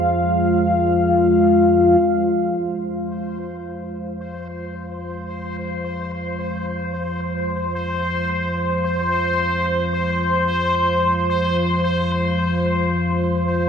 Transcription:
0.00 2.01 F2 medium
0.00 2.02 F3 medium
0.00 13.69 G#3 medium
0.00 13.69 F4 medium
0.00 2.01 C5 medium
0.00 2.05 F5 medium
0.00 13.69 F5 medium
2.02 13.69 F2 medium
2.02 13.69 F3 medium
2.02 13.69 C5 medium
3.12 13.69 C5 medium

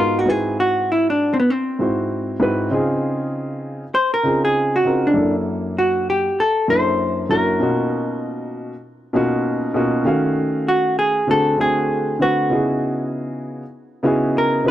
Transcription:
0.00 0.24 G#2 medium
0.00 0.24 B3 medium
0.00 0.24 D#4 medium
0.00 0.19 F4 medium
0.00 0.25 F#4 medium
0.00 0.25 A#4 medium
0.19 0.30 F#4 loud
0.26 1.37 G#2 medium
0.26 1.38 C4 medium
0.26 1.38 E4 medium
0.26 1.38 F#4 medium
0.26 0.60 G#4 loud
0.26 1.39 B4 medium
0.60 0.90 F#4 medium
0.92 1.08 E4 medium
1.10 1.35 D4 medium
1.34 1.38 C4 medium
1.40 1.50 B3 medium
1.50 3.03 C4 medium
1.79 2.35 G#2 medium
1.79 2.35 C4 medium
1.79 2.36 E4 medium
1.79 2.36 F#4 medium
1.79 2.36 C5 medium
2.40 2.68 G#2 medium
2.40 2.68 C4 medium
2.40 2.69 E4 medium
2.40 2.69 F#4 medium
2.40 2.69 B4 medium
2.71 3.82 C#3 medium
2.71 3.82 C4 medium
2.71 3.83 D#4 medium
2.71 3.83 F4 medium
2.71 3.83 G#4 medium
3.95 4.13 C5 loud
4.14 4.44 A#4 loud
4.23 4.80 C#3 medium
4.23 4.80 C4 medium
4.23 4.80 D#4 medium
4.23 4.81 F4 medium
4.23 4.81 G#4 medium
4.45 4.76 G#4 medium
4.76 5.07 F#4 medium
4.84 5.13 C#3 medium
4.84 5.13 C4 medium
4.84 5.13 D#4 medium
4.84 5.14 F4 medium
4.84 5.14 A#4 medium
5.07 5.35 D4 medium
5.14 6.26 F#2 medium
5.14 6.27 A#3 medium
5.14 6.27 D4 medium
5.14 6.27 E4 medium
5.14 6.27 A4 medium
5.78 6.09 F#4 medium
6.10 6.41 G4 medium
6.40 6.70 A4 loud
6.68 7.24 F#2 medium
6.68 7.25 A#3 medium
6.68 7.25 D4 medium
6.68 7.25 E4 medium
6.68 7.26 A4 medium
6.68 7.30 C5 loud
7.29 7.58 F#2 medium
7.29 7.58 A#3 medium
7.29 7.58 D4 medium
7.29 7.59 E4 medium
7.29 7.59 F#4 medium
7.29 8.18 A#4 medium
7.60 8.72 B2 medium
7.60 8.72 A#3 medium
7.60 8.72 C#4 medium
7.60 8.72 D#4 medium
7.60 8.73 F4 medium
7.60 8.73 F#4 medium
9.13 9.69 B2 medium
9.13 9.70 A#3 medium
9.13 9.70 C#4 medium
9.13 9.70 D#4 medium
9.13 9.70 F4 medium
9.13 9.71 F#4 medium
9.74 10.03 B2 medium
9.74 10.03 A#3 medium
9.74 10.03 C#4 medium
9.74 10.03 D#4 medium
9.74 10.04 F4 medium
9.74 10.04 F#4 medium
10.04 11.16 D#3 medium
10.04 11.17 A3 medium
10.04 11.17 C#4 medium
10.04 11.18 F#4 medium
10.04 11.17 F5 medium
10.68 10.96 F#4 medium
10.99 11.30 G#4 loud
11.27 11.56 D3 medium
11.27 11.56 A3 medium
11.27 11.56 C4 medium
11.27 11.56 F#4 medium
11.27 11.57 G#4 medium
11.27 11.58 A4 loud
11.58 12.14 D3 medium
11.58 12.14 A3 medium
11.58 12.15 C4 medium
11.58 12.15 F#4 medium
11.58 12.15 G#4 medium
11.58 12.22 G#4 loud
12.19 12.48 D3 medium
12.19 12.48 A3 medium
12.19 12.48 C4 medium
12.19 12.49 F#4 medium
12.19 13.09 F#4 medium
12.19 12.49 B4 medium
12.50 13.62 C#3 medium
12.50 13.62 B3 medium
12.50 13.62 D#4 medium
12.50 13.62 E4 medium
12.50 13.62 F#4 medium
12.50 13.63 G#4 medium
14.03 14.59 C#3 medium
14.03 14.59 B3 medium
14.03 14.60 D#4 medium
14.03 14.60 E4 medium
14.03 14.60 F#4 medium
14.03 14.60 G#4 loud
14.38 14.68 A#4 medium
14.64 14.71 C#3 medium
14.64 14.71 B3 medium
14.64 14.71 D#4 medium
14.64 14.71 E4 medium
14.64 14.71 F#4 medium
14.64 14.71 B4 medium

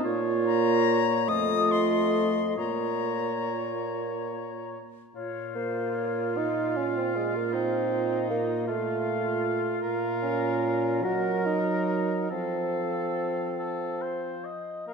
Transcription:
0.03 1.30 A#2 medium
0.03 1.30 A#3 medium
0.03 1.11 F4 medium
0.03 1.29 C#5 medium
0.46 1.30 A#5 loud
1.27 2.59 F2 medium
1.27 2.58 A3 medium
1.27 2.55 F4 medium
1.27 2.57 D#5 medium
1.27 1.73 D#6 loud
1.71 2.58 C6 medium
2.58 4.82 A#2 medium
2.58 4.79 A#3 medium
2.58 4.79 F4 medium
2.58 4.78 C#5 medium
2.58 4.70 A#5 medium
5.15 9.79 A#2 medium
5.15 8.63 F4 medium
5.15 7.54 F4 medium
5.15 5.56 C#5 medium
5.55 6.39 A#3 medium
5.55 5.97 C5 medium
5.95 6.36 C#5 medium
6.36 6.78 D#4 medium
6.36 8.43 F5 medium
6.77 6.98 C#4 medium
6.96 7.17 C4 medium
7.15 7.37 G#3 medium
7.35 7.56 A#3 medium
7.53 8.30 C4 medium
7.53 8.67 D#4 medium
8.31 8.71 A#3 medium
8.67 9.83 A3 medium
8.67 9.80 F4 medium
8.67 11.06 F4 medium
8.67 9.81 F5 medium
9.82 11.05 A#2 medium
9.82 10.99 A#4 medium
9.82 11.06 F5 medium
10.23 11.00 C#4 medium
11.02 12.30 F#3 medium
11.02 11.47 F#4 medium
11.02 12.27 A#4 medium
11.02 12.00 A#4 medium
11.02 12.30 D#5 medium
11.46 12.31 D#4 medium
12.30 14.50 F3 medium
12.30 14.41 C4 medium
12.30 13.48 A4 soft
12.30 14.20 A4 medium
12.30 14.49 F5 medium
13.59 14.03 A4 medium
14.02 14.46 C5 medium
14.44 14.86 D#5 medium
14.87 14.94 A#3 medium
14.87 14.94 A#4 soft
14.87 14.94 F5 soft

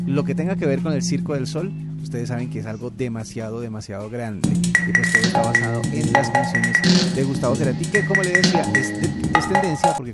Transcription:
0.00 1.22 A#1 medium
1.24 2.62 G#1 medium
2.64 3.64 D#1 medium
4.44 4.69 A#1 loud
4.44 kick loud
4.44 closed hi-hat medium
4.55 closed hi-hat soft
4.64 closed hi-hat medium
4.75 5.09 A#1 medium
4.75 closed hi-hat medium
4.75 high woodblock medium
4.95 closed hi-hat soft
4.95 high woodblock medium
5.04 closed hi-hat soft
5.04 high woodblock medium
5.06 closed hi-hat medium
5.09 closed hi-hat medium
5.12 closed hi-hat medium
5.15 5.39 A#1 loud
5.15 closed hi-hat medium
5.15 open hi-hat medium
5.15 high woodblock medium
5.17 closed hi-hat medium
5.19 closed hi-hat medium
5.21 snare loud
5.21 closed hi-hat medium
5.35 kick medium
5.35 closed hi-hat soft
5.35 cowbell medium
5.44 5.79 A#2 loud
5.44 closed hi-hat medium
5.55 open hi-hat medium
5.55 high woodblock medium
5.64 closed hi-hat medium
5.75 closed hi-hat soft
5.84 5.91 F1 medium
5.84 kick loud
5.84 closed hi-hat loud
5.95 6.29 A#2 medium
5.95 open hi-hat soft
6.01 kick loud
6.01 closed hi-hat medium
6.01 open hi-hat soft
6.07 open hi-hat medium
6.15 closed hi-hat soft
6.15 cowbell loud
6.15 high woodblock medium
6.24 kick medium
6.24 closed hi-hat loud
6.35 6.69 A#1 medium
6.35 closed hi-hat medium
6.35 cowbell medium
6.35 high woodblock medium
6.44 closed hi-hat medium
6.55 closed hi-hat soft
6.55 high woodblock medium
6.64 closed hi-hat loud
6.64 high woodblock medium
6.75 7.05 A#1 loud
6.75 closed hi-hat medium
6.75 high woodblock medium
6.84 kick loud
6.84 snare medium
6.84 closed hi-hat medium
6.86 snare medium
6.89 snare medium
6.92 snare medium
6.95 snare medium
6.95 closed hi-hat soft
6.97 snare loud
6.99 snare loud
7.01 7.45 F1 medium
7.01 snare loud
7.01 closed hi-hat medium
7.07 closed hi-hat medium
7.10 closed hi-hat medium
7.15 kick loud
7.15 closed hi-hat medium
7.17 closed hi-hat soft
7.21 closed hi-hat soft
7.24 closed hi-hat soft
7.35 kick loud
7.35 closed hi-hat soft
7.44 7.58 A#2 medium
7.44 open hi-hat medium
7.55 open hi-hat medium
7.64 7.89 G#1 loud
7.64 kick loud
7.64 closed hi-hat medium
7.84 closed hi-hat loud
7.95 8.29 G#1 medium
7.95 closed hi-hat medium
7.95 high woodblock medium
8.15 closed hi-hat soft
8.15 high woodblock medium
8.24 closed hi-hat loud
8.35 8.59 G#1 loud
8.35 open hi-hat medium
8.35 high woodblock medium
8.44 snare loud
8.44 closed hi-hat medium
8.55 kick medium
8.55 cowbell medium
8.64 8.99 G#2 medium
8.64 closed hi-hat loud
8.75 open hi-hat medium
8.75 high woodblock medium
8.84 closed hi-hat medium
8.95 closed hi-hat soft
9.04 9.11 D#1 medium
9.04 kick loud
9.04 closed hi-hat loud
9.15 9.49 D#2 medium
9.24 kick loud
9.24 closed hi-hat soft
9.35 closed hi-hat soft
9.35 cowbell loud
9.35 high woodblock medium
9.44 kick soft
9.44 closed hi-hat medium
9.46 kick soft
9.49 kick medium
9.52 9.89 D#1 medium
9.52 kick medium
9.52 closed hi-hat medium
9.52 cowbell medium
9.52 high woodblock medium
9.64 closed hi-hat medium
9.75 closed hi-hat soft
9.84 closed hi-hat medium
9.84 cowbell medium
9.87 closed hi-hat medium
9.90 closed hi-hat medium
9.95 9.98 D#1 loud
9.95 closed hi-hat medium

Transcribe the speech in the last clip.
lo que tenga que ver con el Circo del Sol ustedes saben que es algo demasiado, demasiado grande. Y pues todo está basado en las canciones de Gustavo Cerati, que como le decía, es, es tendencia porque